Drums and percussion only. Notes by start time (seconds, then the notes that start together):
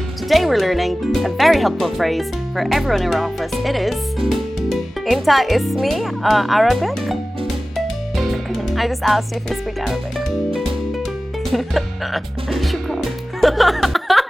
0.07 snare
0.20 snare
0.34 kick, snare, hi-hat pedal, ride
0.59 ride
0.74 kick
1.14 kick, snare, hi-hat pedal, ride
1.40 ride
1.53 kick, ride
1.80 snare, ride
1.94 hi-hat pedal
2.33 kick, ride
2.73 kick, snare, hi-hat pedal, ride
2.98 ride
3.12 kick, ride
3.38 ride
3.52 kick, snare, hi-hat pedal, ride
3.92 kick, ride
4.18 snare
4.31 kick, snare, hi-hat pedal, ride
4.57 kick, ride
4.71 kick, ride
5.10 kick, snare, hi-hat pedal, ride
5.36 ride
5.50 kick, ride
5.76 snare
5.90 kick, snare, hi-hat pedal, ride
6.30 kick, ride
6.70 kick, snare, hi-hat pedal, ride
6.97 snare, ride
7.10 kick
7.36 snare
7.49 kick, snare, hi-hat pedal, ride
7.76 ride
7.89 kick, ride
8.14 kick, crash
8.29 hi-hat pedal
8.54 ride
8.68 kick, ride
9.07 kick, snare, hi-hat pedal, ride
9.34 ride
9.47 kick, ride
9.87 kick, snare, hi-hat pedal, ride
10.00 snare
10.12 snare, ride
10.26 kick, ride
10.52 snare
10.66 kick, snare, hi-hat pedal, ride
11.05 kick, ride
11.45 kick, snare, hi-hat pedal, ride
11.70 kick, crash
12.24 hi-hat pedal
12.37 snare
12.50 snare
12.63 kick, crash
13.03 kick, snare, hi-hat pedal, ride
13.43 kick, ride
13.82 kick, snare, hi-hat pedal, ride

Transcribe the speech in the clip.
Today we're learning a very helpful phrase for everyone in our office. It is... Inta Ismi, uh, Arabic. I just asked you if you speak Arabic. Shukran.